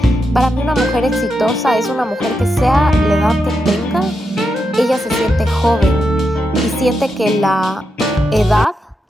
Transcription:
<<
  \new Staff \with { instrumentName = "Tenor saxophone" } { \time 4/4 \key g \minor \tempo 4 = 83 r4 c''16 r16 c''16 bes'16 r16 bes'16 g'16 c''16 g'16 f'16 ees'8~ | ees'4. r8 bes'16 c''16 bes'16 c''16 bes'16 c''16 bes'16 c''16 | a'4 r2 d'8 fis'16 g'16 | }
  \new Staff \with { instrumentName = "Clean electric guitar" } { \time 4/4 \key g \minor <g, f bes d'>16 r8 <f bes d'>16 r16 <f bes d'>16 r8 <g, f bes d'>16 r8. <g, f bes d'>16 r8 <f bes d'>16 | <ees g bes d'>16 r8 <g bes d'>16 r16 <g bes d'>16 r8 <ees g bes d'>16 r8. <ees g bes d'>16 r8 <g bes d'>16 | <d fis c' ees'>16 r8 <fis c' ees'>16 r16 <fis c' ees'>16 r8 <d fis c' ees'>16 r8. <d fis c' ees'>16 r8 <fis c' ees'>16 | }
  \new Staff \with { instrumentName = "Reed electric piano" } { \time 4/4 \key g \minor <f a bes c'>4 <f a bes d'>4.~ <f a bes d'>16 r4 r16 | <f g bes d''>4 <f g bes d''>4.~ <f g bes d''>16 r4 r16 | <fis a c' ees'>4 <fis a c' ees'>4.~ <fis a c' ees'>16 r4 r16 | }
  \new Staff \with { instrumentName = "Fingered electric bass" } { \clef bass \time 4/4 \key g \minor bes,,2 r4 r16 g,16 c,16 d,16 | ees,2 r4 r16 ees,8. | d,2 r4 r16 d16 a,,8 | }
  \new DrumStaff \with { instrumentName = "Drums" } \drummode { \time 4/4 <hh bd>16 hh16 hh8 <hh sn>8 hh16 hh16 hh8 hh8 sn8 toml16 tomfh16 | <hh bd>8 hh16 sn16 <hh sn>8 hho8 hh16 hh16 hh16 <hh sn>16 <hh sn>16 bd16 hho16 hh16 | <hh bd>16 hh16 hh8 <hh sn>8 hho16 hh16 hh8 hh8 <hh sn>16 bd16 hho8 | }
>>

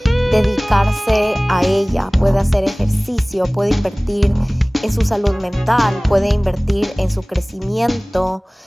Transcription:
<<
  \new Staff \with { instrumentName = "Alto saxophone" } { \time 4/4 \key e \major \tempo 4 = 115 b'4 gis'4 gis'4. r8 | r1 | r1 | r1 | }
  \new Staff \with { instrumentName = "Horn section" } { \time 4/4 \key e \major r1 | r1 | r2 <fis' gis' cis''>16 r16 <fis' gis' cis''>16 r16 <fis' gis' cis''>8. r16 | r1 | }
  \new Staff \with { instrumentName = "Upright bass" } { \clef bass \time 4/4 \key e \major e,,8 e,,16 r8 gis,,8 r8. b,,8 g,,16 r16 dis,,16 r16 | e,,8 e,,16 r8 gis,,8 r8. b,,8 g,,16 r16 dis,,16 r16 | e,,8 e,,16 r8 gis,,8 r8. b,,8 b,,16 r16 e,,16 dis,,16 | e,,8 e,,16 r8 gis,,8 r8. b,,8 g,,16 r16 dis,,16 r16 | }
  \new DrumStaff \with { instrumentName = "Drums" } \drummode { \time 4/4 <hh bd>16 hh16 hh16 <hh bd>16 sn16 hh16 hho16 <hh sn>16 <hh bd>16 hh16 hh16 hh16 sn16 hh16 hh16 hh16 | <hh bd>16 hh16 hh16 <hh bd>16 sn16 hh16 hho16 hh16 <hh bd>16 hh16 hh16 hh16 sn16 hh16 hh16 hh16 | <hh bd>16 hh16 hh16 <hh bd>16 sn16 hh16 <hh bd>16 <hh sn>16 <hh bd>16 hh16 hh16 hh16 sn16 hh16 <hh bd>16 hh16 | <hh bd>16 hh16 hh16 <hh bd>16 sn16 hh16 hh16 hh16 <hh bd>16 hh16 hh16 hh16 sn16 hh16 hh16 hh16 | }
>>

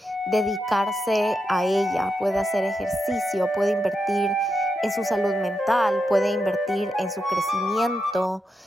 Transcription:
\new Staff \with { instrumentName = "Flute" } { \time 3/4 \key d \major \tempo 4 = 109 fis''4 b''4 a''8 g''8 | fis''4 e''4 d''8 fis''8 | d''4 g''4 fis''8 e''8 | d''4 c''4 b'8 d''8 |
\key d \lydian fis''8 gis''8 cis'''8 d'''8 e'''8 d'''8 | }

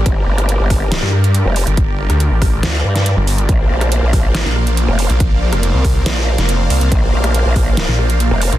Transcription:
<<
  \new Staff \with { instrumentName = "Supersaw synth" } { \time 4/4 \key bes \major \tempo 4 = 140 <g' bes' d''>1~ | <g' bes' d''>1 | <bes bes' c'' d'' f''>1~ | <bes bes' c'' d'' f''>1~ |
<bes bes' c'' d'' f''>1 | }
  \new Staff \with { instrumentName = "Detuned saw bass" } { \clef bass \time 4/4 \key bes \major r2 r16 g,4 r8 g,,16~ | g,,16 g,,8 d,8 a,,8. r4 r16 g,,8. | r2 r16 bes,,4 r8 bes,,16~ | bes,,16 bes,,8 f,,8 c,8. r8. f,,8. c,16 c,16 |
r2 r16 bes,,4 r8 bes,,16 | }
  \new Staff \with { instrumentName = "Wobble bass" } { \clef bass \time 4/4 \key bes \major g,,8 g,,8. g,,4 r4 f,,8 r16 | r2 d,8 g,8. r8. | bes,,8 bes,,8. bes,,4 r4 f,,8 r16 | r2 bes,,8. r4 r16 |
bes,,8 bes,,8. bes,,4 r4 f,,8 r16 | }
  \new DrumStaff \with { instrumentName = "Drums" } \drummode { \time 4/4 <hh bd>8. <hh ss>16 hh8 <hho bd ss>8 <hh sn>8 ss16 hh16 hh8 hho16 hh16 | <hh bd>8. <hh ss>16 hh8 <hho bd ss>8 <hh sn>8. <hh sn>16 hh8 hho16 hh16 | <hh bd>8. <hh ss>16 hh8 <hho bd ss>8 <hh sn>8 ss16 hh16 hh8 hho16 hh16 | <hh bd>8. <hh ss>16 hh8 <hho bd ss>8 <hh sn>8. <hh sn>16 hh8 hho16 hh16 |
<hh bd>8. <hh ss>16 hh8 <hho bd ss>8 <hh sn>8 ss16 hh16 hh8 hho16 hh16 | }
>>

